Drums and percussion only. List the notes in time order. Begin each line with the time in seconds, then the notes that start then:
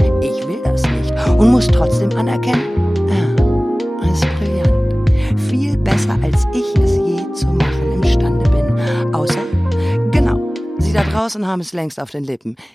0.00 kick, closed hi-hat
0.42 closed hi-hat
0.84 snare, closed hi-hat
1.26 kick, closed hi-hat
1.69 kick, closed hi-hat
2.11 closed hi-hat
2.53 snare, closed hi-hat
2.96 closed hi-hat
3.38 kick, closed hi-hat
3.80 closed hi-hat
4.22 snare, closed hi-hat
4.45 closed hi-hat
4.64 kick, closed hi-hat
5.07 kick, closed hi-hat
5.49 closed hi-hat
5.91 snare, closed hi-hat
6.33 kick, closed hi-hat
6.76 kick, closed hi-hat
7.18 closed hi-hat
7.60 snare, closed hi-hat
8.03 kick, closed hi-hat
8.45 kick, closed hi-hat
8.87 closed hi-hat
9.29 snare, closed hi-hat
9.72 closed hi-hat
10.14 kick, closed hi-hat
10.56 closed hi-hat
10.99 snare, closed hi-hat